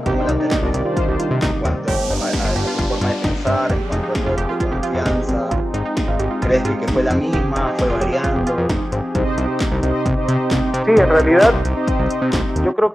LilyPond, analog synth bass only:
\new Staff \with { instrumentName = "Analog synth bass" } { \clef bass \time 4/4 \key c \minor \tempo 4 = 132 c,16 r16 c,16 r8 c,16 c,16 r8 c,16 r16 c16 c,16 r16 ees,16 r16 | g,,16 r16 g,,16 r8 g,,16 g,,16 r16 g,,16 r16 g,16 r16 g,,16 r16 g,16 r16 | f,,16 r16 f,,16 r8 f,,16 f,,16 r8 f,,16 r16 f,16 f,,16 r16 aes,,16 r16 | aes,,16 r16 aes,,16 r8 aes,,16 aes,,16 r16 aes,,16 r16 aes,16 r16 aes,,16 r16 f,16 r16 |
f,,16 r16 f,,16 r8 f,,16 f,,16 r8 f,,16 r16 f,16 f,,16 r16 aes,,16 r16 | c,16 r16 c,16 r8 c,16 c,16 r16 c,16 r16 c16 r16 c,16 r16 c16 r16 | c,16 r16 c,16 r8 c,16 c,16 r8 c,16 r16 c16 c,16 r16 ees,16 r16 | }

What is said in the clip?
cómo la terminó? En cuanto a, tu forma de pensar, en cuanto a tu autoconfianza, ¿crees que, que fue la misma? ¿Fue variando? Sí, en realidad yo creo